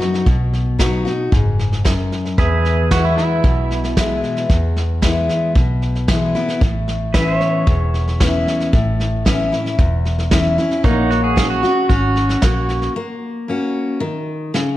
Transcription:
Already playing: F#2 B4 D#5
0.00 D#4 F#4, snare
0.14 snare
0.26 B1 B2, kick, snare
0.53 snare
0.79 F#3 B3 D#4 F#4, kick, snare, hi-hat pedal
1.05 D#4 F#4, snare
1.32 F#1 G#2, kick, snare
1.59 snare
1.72 snare
1.85 F#2, kick, snare, hi-hat pedal
2.12 snare
2.25 snare
2.38 E2 G#4 B4 E5, kick, snare
2.65 snare
2.91 E3 G#3 B3 E4 F#4, kick, snare, hi-hat pedal
3.05 E4
3.17 E4, snare
3.44 B1 B2, kick, snare
3.71 snare
3.84 snare
3.97 E3 G#3 B3 E4, kick, snare, hi-hat pedal
4.23 snare
4.37 snare
4.50 E2, kick, snare
4.76 snare
5.02 E3 G#3 B3 E4, kick, snare, hi-hat pedal
5.29 snare
5.55 B1 B2, kick, snare
5.82 snare
5.95 snare
6.08 E3 G#3 B3 E4, kick, snare, hi-hat pedal
6.35 B3 E4, snare
6.48 snare
6.61 A1 A2, kick, snare
6.88 snare
7.14 E3 B3 C#4 E4 B4 E5, kick, snare, hi-hat pedal
7.39 C#5, snare
7.67 E1 E2, kick, snare
7.94 snare
8.08 snare
8.20 E3 B3 C#4 E4, kick, snare, hi-hat pedal
8.47 snare
8.60 snare
8.73 A1 A2, kick, snare
9.00 snare
9.25 E3 B3 C#4 E4, kick, snare, hi-hat pedal
9.52 C#4 E4, snare
9.66 snare
9.79 E1 E2, kick, snare
10.05 snare
10.18 snare
10.31 E3 B3 C#4 E4, kick, snare, hi-hat pedal
10.58 C#4 E4, snare
10.71 snare
10.84 A#1 A#3 D#4 C#5 F#5, kick, snare
11.11 F#4, snare
11.24 G#4
11.36 A#3 C#4 F#4, kick, snare, hi-hat pedal
11.50 F#4
11.63 C#4 F#4, snare
11.89 G#1 C#4 F#4, kick, snare
12.16 snare
12.29 snare
12.42 A#1 A#3 C#4 F#4, kick, snare, hi-hat pedal
12.69 snare
12.82 snare
12.96 A#3
13.48 A#3 C#4 F#4
14.00 D#3
14.54 C#3, snare

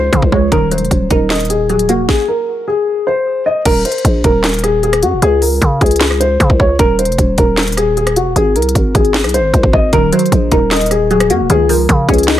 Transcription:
Already playing: C#2 F3 C#4 D#4 C5
0.13 C#3 F3, kick, closed hi-hat
0.22 C2, kick
0.32 C#2 G#3 C#5, kick
0.52 D#1 D#3 A#4, kick, closed hi-hat
0.71 F#3 C5, closed hi-hat, open hi-hat
0.78 F1, closed hi-hat
0.85 closed hi-hat
0.91 D#1, kick, closed hi-hat
1.10 D#1 D#4 A#4, kick, closed hi-hat
1.30 D#5, snare, clap, closed hi-hat
1.35 closed hi-hat
1.40 closed hi-hat
1.45 closed hi-hat
1.50 G#4, closed hi-hat
1.69 F#3 G#4, closed hi-hat
1.79 closed hi-hat
1.89 F1 A#3 F#4, closed hi-hat
1.99 D#1
2.09 G#4, kick, snare
2.28 A#4
2.68 G#4
3.07 C5
3.46 D#5
3.65 D#1 A#4, kick, closed hi-hat, crash
3.85 C5, closed hi-hat, open hi-hat
3.92 closed hi-hat
3.98 closed hi-hat
4.05 A#1, kick, closed hi-hat
4.24 D#1 A#4, kick, closed hi-hat
4.44 snare, clap, closed hi-hat
4.49 closed hi-hat
4.54 closed hi-hat
4.59 closed hi-hat
4.63 G#4, cross-stick, closed hi-hat
4.83 G#4, closed hi-hat
4.93 cross-stick, closed hi-hat
5.03 F#2 F#4, closed hi-hat
5.13 D#1
5.22 C#2 G#4, closed hi-hat
5.42 A#4, open hi-hat
5.62 C#3, kick, closed hi-hat
5.81 C#2 G#4, kick, closed hi-hat
5.86 closed hi-hat
5.91 closed hi-hat
5.96 closed hi-hat
6.01 snare, clap, closed hi-hat
6.11 cross-stick
6.20 C5, closed hi-hat
6.40 C#3, kick, closed hi-hat
6.50 C2, kick
6.60 C#2 C#5, kick
6.79 D#1 A#4, kick, closed hi-hat
6.99 C5, closed hi-hat, open hi-hat
7.05 F1, closed hi-hat
7.12 closed hi-hat
7.18 D#1, kick, closed hi-hat
7.38 D#1 A#4, kick, closed hi-hat
7.57 snare, clap, closed hi-hat
7.63 closed hi-hat
7.67 closed hi-hat
7.72 closed hi-hat
7.77 G#4, cross-stick, closed hi-hat
7.97 G#4, closed hi-hat
8.07 cross-stick, closed hi-hat
8.16 F1 F#4, closed hi-hat
8.26 D#1
8.36 G#1 G#4, closed hi-hat
8.56 C2 A#4, closed hi-hat, open hi-hat
8.62 closed hi-hat
8.69 closed hi-hat
8.75 G#1, kick, closed hi-hat
8.95 G#1 G#4, kick, closed hi-hat
9.05 closed hi-hat
9.14 snare, clap, closed hi-hat
9.19 closed hi-hat
9.24 C2, cross-stick, closed hi-hat
9.29 closed hi-hat
9.34 C5, closed hi-hat
9.39 G#1
9.54 C2, kick, closed hi-hat
9.63 G#1, kick
9.73 G#1 D#5, kick
9.93 D#1 D#3 A#4, kick, closed hi-hat
10.12 F#3 C5, closed hi-hat, open hi-hat
10.19 closed hi-hat
10.26 closed hi-hat
10.32 A#1, kick, closed hi-hat
10.51 D#1 D#4 A#4, kick, closed hi-hat
10.71 D#5, snare, clap, closed hi-hat
10.76 closed hi-hat
10.81 closed hi-hat
10.86 closed hi-hat
10.91 G#4, cross-stick, closed hi-hat
11.11 F#3 G#4, closed hi-hat
11.20 cross-stick, closed hi-hat
11.30 F#2 A#3 F#4, closed hi-hat
11.40 D#1
11.50 C#2 D#3 G#4, closed hi-hat
11.69 F3 A#4, open hi-hat
11.89 C#3, kick, closed hi-hat
12.09 C#2 C#4 G#4, kick, closed hi-hat
12.14 closed hi-hat
12.18 closed hi-hat
12.23 closed hi-hat
12.28 D#4, snare, clap

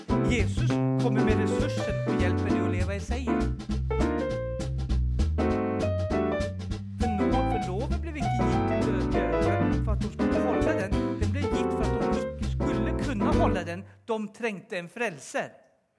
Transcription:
0.08 C3 G3 A3 B3 C4 E4, brush sweep, snare
0.28 E2
0.39 G2, snare
0.57 B2, snare
0.69 C3, brush sweep, snare
0.99 snare
1.17 G3 A3 B3 D4 F#4, snare
1.29 G2, brush sweep, snare
1.51 B4
1.59 A2 C5, snare, hi-hat pedal
1.77 D5, snare, ride
1.89 B2, brush sweep
2.06 A3 B3 D4 F#4, snare
2.19 F#2, snare, hi-hat pedal
2.37 snare
2.48 G2 A3 B3 D4 F4, brush sweep, snare
2.78 E2, snare, hi-hat pedal
2.98 snare
3.08 D2, brush sweep, snare
3.27 A3 B3 D4 F4
3.39 B1, snare, hi-hat pedal
3.57 muted upright bass stroke, snare
3.69 C2, brush sweep, snare
3.90 A4
3.99 D2 A#3 D4 D#4 F4 A#4, snare, hi-hat pedal
4.18 C5, snare
4.29 A#1, brush sweep, snare
4.59 C2, snare, hi-hat pedal
4.78 snare
4.89 B1, brush sweep, snare
5.19 D#2, snare, hi-hat pedal
5.38 A3 C4 D#4 F#4, snare
5.49 G2, brush sweep, snare
5.79 F#2 D#5, snare, hi-hat pedal
5.98 snare
6.10 E2 G3 A3 D4 F#4 E5, brush sweep, snare
6.32 D5
6.39 F#2, snare, hi-hat pedal
6.59 snare
6.70 G2, brush sweep, snare
7.00 E2 F#5, snare, hi-hat pedal
7.19 G3 B3 C4 E4, snare
7.30 A1 G3 B3 C4 E4 G5, brush sweep, snare
7.51 F#5
7.61 C2, snare, hi-hat pedal
7.79 snare
7.90 D2, brush sweep, snare
8.20 B1 F5, snare, hi-hat pedal
8.25 F#5
8.39 F#3 A3 B3 E4, snare
8.51 G1 G5, brush sweep, snare
8.70 E5
8.80 B1 F#3 A3 B3 D4, snare, hi-hat pedal
8.99 snare
9.10 A1 F5, brush sweep, snare
9.15 F4 B4 D5
9.32 E4 G#4 B4 E5
9.41 G1, snare, hi-hat pedal
9.45 F4 B4 D5 F5
9.59 F3 A3 B3 D4
9.71 B1, brush sweep, snare
9.89 kick
10.01 D2, snare, hi-hat pedal
10.19 G#3 B3 C4 D4, snare
10.31 E2, brush sweep, snare
10.35 D#4 A4 C5 D#5
10.53 D4 F#4 A4 D5
10.61 G#2, hi-hat pedal
10.66 D#4 A4 C5 D#5
10.80 mid tom
10.91 A2 G3 B3 C4 E4, brush sweep, kick, snare, crash
11.21 F#2, snare, hi-hat pedal
11.40 A4, snare
11.51 E2 G3 B3 C4 F#4, brush sweep, snare
11.80 B1 A#4, snare, hi-hat pedal
11.99 F#3 A3 C4 F#4, muted upright bass stroke, snare
12.11 D2, brush sweep, snare
12.16 C5
12.41 C2, snare, hi-hat pedal
12.60 F#3 A3 C4 E4, snare
12.71 B1, brush sweep, snare
13.01 A1, snare, hi-hat pedal
13.20 G2 F#3 A3 B3 E4, snare
13.31 G1 F#3 A3 B3 D4 B4, kick, snare, crash

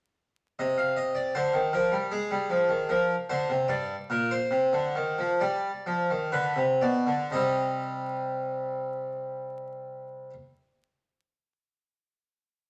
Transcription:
0.59 C3 D#5
0.78 F5
0.96 D#5
1.15 D5
1.35 D3 C5
1.53 D#3
1.73 F3 A#4
1.92 G3
2.11 G#3 G#4
2.31 G3
2.50 F3
2.69 D#3
2.89 F3 A#4
3.29 D3 C5
3.50 C3
3.68 G2 D5
4.10 A#2 A#4
4.31 C5
4.51 C3
4.73 D3
4.95 D#3
5.18 F3
5.40 G3 D5
5.86 F3
6.10 D#3
6.32 D3 B4
6.56 C3
6.81 B2 D5
7.07 D3
7.31 C3 G3 C4 D#5

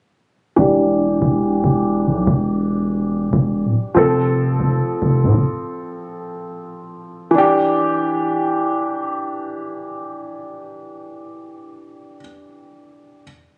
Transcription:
0.56 E1 E3 D4 G4
1.22 E1
1.64 E1
2.06 B1
2.27 E1
3.33 E1
3.65 D1
3.94 F1 F3 C4 A4
4.60 F1
5.02 F1
5.23 A2
5.34 F1
7.31 E3 D4
7.38 G4

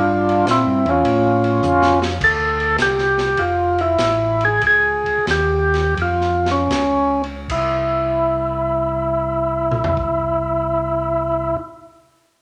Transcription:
Already playing: G2 D4 F4
0.29 ride
0.46 A#2, kick, snare, hi-hat pedal, ride
0.51 C4 E4
0.66 G2
0.86 E2 C#4, ride
0.90 F4
1.04 A2, kick, ride
1.44 ride
1.63 F2, hi-hat pedal, high tom
1.82 snare
2.02 snare
2.21 D2 A4, kick, crash
2.60 ride
2.78 C2 G4, kick, snare, hi-hat pedal, ride
2.98 snare
3.18 snare, ride
3.37 F1 F4, kick, ride
3.78 E4, ride
3.98 A1, kick, snare, hi-hat pedal, ride
4.41 ride
4.45 G#4
4.61 C#2, kick, ride
4.67 G#4
5.06 C#2, ride
5.27 D#2 G4, kick, snare, hi-hat pedal, ride
5.74 snare, ride
5.97 F2, kick, ride
6.02 F4
6.21 snare
6.46 snare, ride
6.51 C#4
6.70 C#2, kick, snare, hi-hat pedal, ride
7.24 ride
7.49 C2 E4, kick, crash
9.71 mid tom
9.84 floor tom
9.97 kick

